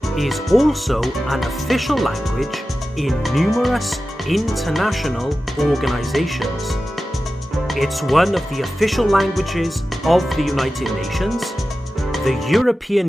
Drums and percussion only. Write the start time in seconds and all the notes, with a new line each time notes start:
0.03 kick, high agogo, shaker
0.20 shaker
0.31 cross-stick, shaker
0.47 kick, shaker
0.59 high agogo, low woodblock, shaker
0.75 shaker
0.86 kick, shaker
1.03 cross-stick, shaker
1.14 high agogo, shaker
1.30 shaker
1.42 kick, cross-stick, high agogo, shaker
1.59 shaker
1.70 cross-stick, low woodblock, shaker
1.87 high agogo, shaker
1.97 cross-stick, shaker
2.15 shaker
2.26 kick, high agogo, shaker
2.42 shaker
2.53 cross-stick, shaker
2.69 kick, shaker
2.81 high agogo, low woodblock, shaker
2.97 shaker
3.09 kick, shaker
3.25 cross-stick, shaker
3.37 high agogo, shaker
3.52 shaker
3.64 kick, cross-stick, high agogo, shaker
3.81 shaker
3.92 kick, cross-stick, low woodblock, shaker
4.09 high agogo, shaker
4.19 cross-stick, shaker
4.37 shaker
4.48 kick, high agogo, shaker
4.64 shaker
4.75 cross-stick, shaker
4.92 kick, shaker
5.03 high agogo, low woodblock, shaker
5.19 shaker
5.31 kick, shaker
5.47 cross-stick, shaker
5.59 high agogo, shaker
5.75 shaker
5.86 kick, cross-stick, high agogo, shaker
6.03 shaker
6.15 cross-stick, low woodblock, shaker
6.31 high agogo, shaker
6.42 cross-stick, shaker
6.59 shaker
6.70 kick, high agogo, shaker
6.86 shaker
6.97 cross-stick, shaker
7.14 kick, shaker
7.26 high agogo, low woodblock, shaker
7.42 shaker
7.53 kick, shaker
7.69 cross-stick, shaker
7.81 high agogo, shaker
7.97 shaker
8.08 kick, cross-stick, high agogo, shaker
8.25 shaker
8.37 kick, cross-stick, low woodblock, shaker
8.53 high agogo, shaker
8.64 cross-stick, shaker
8.81 shaker
8.92 kick, high agogo, shaker
9.09 shaker
9.20 cross-stick, shaker
9.36 kick, shaker
9.48 high agogo, low woodblock, shaker
9.64 shaker
9.75 kick, shaker
9.92 cross-stick, shaker
10.03 high agogo, shaker
10.19 shaker
10.31 kick, cross-stick, high agogo, shaker
10.47 shaker
10.59 cross-stick, low woodblock, shaker
10.75 high agogo, shaker
10.86 cross-stick, shaker
11.03 shaker
11.14 kick, high agogo, shaker
11.31 shaker
11.42 cross-stick, shaker
11.58 kick, shaker
11.70 high agogo, low woodblock, shaker
11.86 shaker
11.97 kick, shaker
12.14 cross-stick, shaker
12.26 high agogo, shaker
12.41 shaker
12.53 cross-stick, high agogo, shaker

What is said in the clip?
is also an official language in numerous international organizations. It's one of the official languages of the United Nations, the European